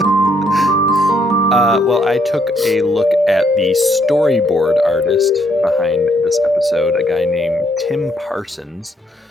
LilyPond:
<<
  \new Staff \with { instrumentName = "Vibraphone" } { \time 4/4 \key g \minor \tempo 4 = 143 c'''8 bes''8 c'''8 d'''8 c'''8 bes''8 d'''8 d'''8 | g'8 bes'8 d''8 c''8 bes'4 d''4 | c''8 bes'8 c''8 d''8 c''8 bes'8 d''8 c''8 | g'8 bes'8 d''8 c''8 bes'4 d''4 |
c''8 bes'8 c''8 d''8 c''8 bes'8 d''8 r8 | }
  \new Staff \with { instrumentName = "Grand piano" } { \clef bass \time 4/4 \key g \minor <g, bes>8 d8 g,8 g8 g,8 bes8 g,4 | r1 | r1 | r1 |
r1 | }
>>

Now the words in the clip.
uh, well, I took a look at the storyboard artist behind this episode, a guy named Tim Parsons.